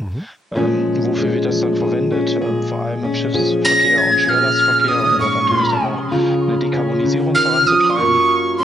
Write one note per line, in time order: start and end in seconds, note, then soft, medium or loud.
0.55 2.40 A#2 medium
0.55 1.47 F3 soft
0.55 1.17 G#3 soft
0.55 2.11 C#4 soft
0.55 1.79 G#4 medium
1.18 4.27 G#3 soft
1.49 2.38 F3 soft
1.81 2.38 G#4 soft
2.12 2.39 C#4 soft
2.41 4.25 A#2 medium
2.41 3.35 G#4 medium
3.04 3.65 C#4 soft
3.34 6.84 F3 soft
3.34 3.95 G#4 medium
3.65 4.88 C#4 soft
3.65 3.99 A#6 medium
3.95 4.27 G#4 medium
3.95 4.30 G#6 medium
4.27 5.49 A#2 medium
4.27 6.09 G#4 medium
4.27 4.90 F6 medium
4.88 6.73 C#4 soft
4.88 5.20 D#6 medium
5.19 5.50 G#2 medium
5.19 5.86 C#6 medium
5.51 5.81 A#2 medium
5.81 6.11 C3 medium
6.11 7.02 C#3 medium
6.11 8.00 F4 medium
6.73 7.99 C#4 soft
7.04 7.35 C#3 medium
7.35 7.65 D#3 medium
7.35 7.69 F6 medium
7.65 7.97 F3 medium
7.65 7.92 D#6 medium
7.90 7.97 C6 medium
7.96 8.63 F#2 medium
7.96 8.63 F#3 medium
7.96 8.63 A#3 medium
7.96 8.60 C#4 medium
7.96 8.57 C#6 medium
8.00 8.63 F4 medium
8.58 8.63 C#4 soft
8.58 8.63 C6 medium